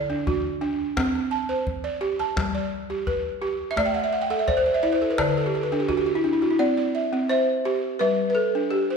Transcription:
Already playing: A4 D5
0.10 D4
0.27 F#4, calabash thump, calabash click
0.61 D4
0.97 C4, calabash thump, calabash click
1.15 calabash click
1.31 A5
1.49 C5
1.67 calabash thump
1.84 D5
2.01 G4
2.19 A5, calabash click
2.37 G3, calabash thump, calabash click
2.55 D5
2.90 G4
3.07 B4, calabash thump, calabash click
3.42 G4
3.71 E5
3.76 A3 D5, calabash thump, calabash click
3.85 G5
3.94 F#5
4.04 E5
4.13 F#5
4.22 G5
4.30 A4 F#5, calabash click
4.39 E5
4.48 C5 D5, calabash thump, calabash click
4.57 C5
4.66 D5
4.74 E5
4.83 E4 D5
4.92 C5
5.02 A4
5.10 B4
5.18 D3 C5 D5, calabash thump, calabash click
5.29 B4
5.37 A4
5.46 G4
5.54 A4, calabash click
5.63 B4
5.72 D4 A4
5.80 G4
5.89 F#4, calabash thump, calabash click
5.97 G4
6.06 F#4
6.15 E4
6.24 D4
6.33 E4
6.42 F#4, calabash click
6.50 E4
6.59 C4 D5
6.77 D5
6.95 E5
7.13 C4
7.29 C5 E5
7.65 G4
7.99 G3 B4 E5
8.30 B4
8.35 A4
8.55 D4
8.71 G4
8.90 C5

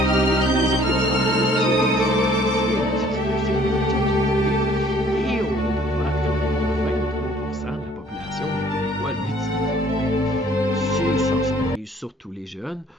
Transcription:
Already playing: C2 C4 D#4 G4 D#5
0.08 F6
0.44 G6
0.82 A3 A4 C5 F6
1.60 D#6
2.01 D6
2.77 D5
3.14 C#2 G4 A4 E5
3.54 F#5
3.93 G5
4.35 A5
4.75 G5
5.15 E5
5.56 D2 A3 F#4 A4 D5
8.07 G1 G2 D4 A#4 G5
8.68 A5
8.85 A#5
9.27 A1 A2 C4 A4 F#5
9.68 D5
9.90 E5
10.08 D5
10.46 G1 G2 C5
10.86 A#4
11.24 C5
11.61 F1 F2 A#4 D5

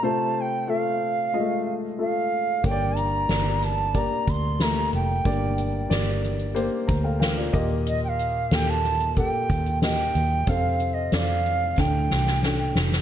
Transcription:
0.03 C3 A3 F4 C5 A5
0.36 A5
0.41 G5
0.67 A3 F4 A4 F5
1.33 G#3 F4 D#5
1.40 A3
1.98 A3 F4 A4 F5
2.64 G1 G2 D3 A#3 G4 C#5 G5, kick, closed hi-hat
2.71 D5
2.97 A#5, closed hi-hat
3.29 G1 A#3 G4 D5, snare, closed hi-hat
3.62 A5, snare, closed hi-hat
3.94 A#3 G4 D5 A#5, kick, closed hi-hat
4.28 D2 C6, kick, closed hi-hat
4.60 A3 A#3 G4 A#5, snare, closed hi-hat
4.93 F1 G5, closed hi-hat
5.25 G1 G2 D3 A#3 G4 D5, kick, closed hi-hat
5.58 closed hi-hat
5.89 G1 A#3 G4 D5, snare, closed hi-hat
6.24 closed hi-hat
6.39 closed hi-hat
6.55 A#3 G4 C5, closed hi-hat
6.88 D2 A#5, kick, closed hi-hat
7.04 A4 F5 G5
7.20 A#4 F5 G5, snare, closed hi-hat
7.37 F4 D5
7.53 D#2 A#2 A#3 G4 D#5, kick, closed hi-hat
7.87 D#5, closed hi-hat
8.04 G5
8.09 F5
8.19 closed hi-hat
8.51 D#2 A#3 G4 A4 G5, snare, closed hi-hat
8.70 A5
8.85 snare, closed hi-hat
9.00 closed hi-hat
9.16 A#3 G4 A4 G5, kick, closed hi-hat
9.50 D#2, kick, closed hi-hat
9.66 closed hi-hat
9.82 A#3 G4 D#5 G5, snare, closed hi-hat
10.15 D#2, closed hi-hat
10.47 F2 C3 C4 A4 F5, kick, closed hi-hat
10.79 closed hi-hat
10.94 D#5
11.12 F2 C4 A4 D5 F5, snare, closed hi-hat
11.46 closed hi-hat
11.77 D2 A2 D4 A4 G5, kick, snare
12.10 C2, snare
12.27 snare
12.43 D4 A4 G5, snare
12.75 F1, snare
12.92 snare

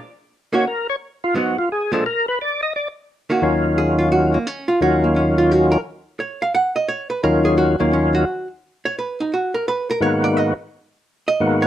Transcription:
0.53 D#3 A#3 C#4 F#4 C#5
0.67 A#4
0.90 C#5
1.24 F4
1.35 G#2 F#3 B3 D#4 F#4
1.58 F4
1.72 G#4
1.92 A#2 F3 G#3 D4 A4
2.06 A#4
2.28 B4
2.41 D5
2.63 D#5
2.76 D5
3.30 D#3 A#3 C#4 F#4
3.42 D#2 D#3 F#3 C#4 F4
3.78 G#4
3.98 F4
4.12 F#4
4.34 A#3
4.47 C#4
4.68 F4
4.81 D#2 D#3 F#3 C#4 F4 F#4
5.04 A#3
5.16 C#4
5.38 F4
5.51 F#4
5.72 A#4
6.20 C#5
6.42 F5
6.55 F#5
6.76 D#5
6.88 C#5
7.10 B4
7.23 D#2 D#3 F#3 C#4 F4 A#4
7.45 G#4
7.58 F#4
7.80 D#2 D#3 F#3 A#3 C#4 F4
7.93 C#4
8.15 F#4
8.85 C#5
8.99 B4
9.20 D#4
9.34 F#4
9.54 A#4
9.68 B4
9.91 A#4
10.00 G#2 D#3 A#3 B3 F#4 C#5
10.24 D5
10.37 D#5
11.28 D#5
11.40 G#2 D#3 A#3 B3 F#4
11.62 C#5

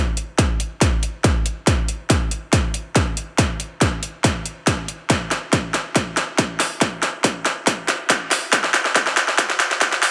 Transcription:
0.17 closed hi-hat
0.38 kick, snare, closed hi-hat
0.60 closed hi-hat
0.81 kick, snare, closed hi-hat
1.03 closed hi-hat
1.24 kick, snare, closed hi-hat
1.46 closed hi-hat
1.67 kick, snare, closed hi-hat
1.88 closed hi-hat
2.10 kick, snare, closed hi-hat
2.31 closed hi-hat
2.53 kick, snare, closed hi-hat
2.74 closed hi-hat
2.96 kick, snare, closed hi-hat
3.17 closed hi-hat
3.38 kick, snare, closed hi-hat
3.60 closed hi-hat
3.81 kick, snare, closed hi-hat
4.03 closed hi-hat
4.24 kick, snare, closed hi-hat
4.46 closed hi-hat
4.67 kick, snare, closed hi-hat
4.88 closed hi-hat
5.10 kick, snare, closed hi-hat
5.31 snare, closed hi-hat
5.53 kick, snare, closed hi-hat
5.74 snare, closed hi-hat
5.96 kick, snare, closed hi-hat
6.17 snare, closed hi-hat
6.38 kick, snare, closed hi-hat
6.60 snare, open hi-hat
6.81 kick, snare, closed hi-hat
7.03 snare, closed hi-hat
7.24 kick, snare, closed hi-hat
7.46 snare, closed hi-hat
7.67 kick, snare, closed hi-hat
7.88 snare, closed hi-hat
8.10 kick, snare, closed hi-hat
8.31 snare, open hi-hat
8.53 kick, snare, closed hi-hat
8.64 snare
8.74 snare, closed hi-hat
8.85 snare
8.96 kick, snare, closed hi-hat
9.07 snare
9.17 snare, closed hi-hat
9.28 snare
9.38 kick, snare, closed hi-hat
9.50 snare
9.60 snare, closed hi-hat
9.71 snare
9.81 kick, snare, closed hi-hat
9.92 snare
10.03 snare, open hi-hat

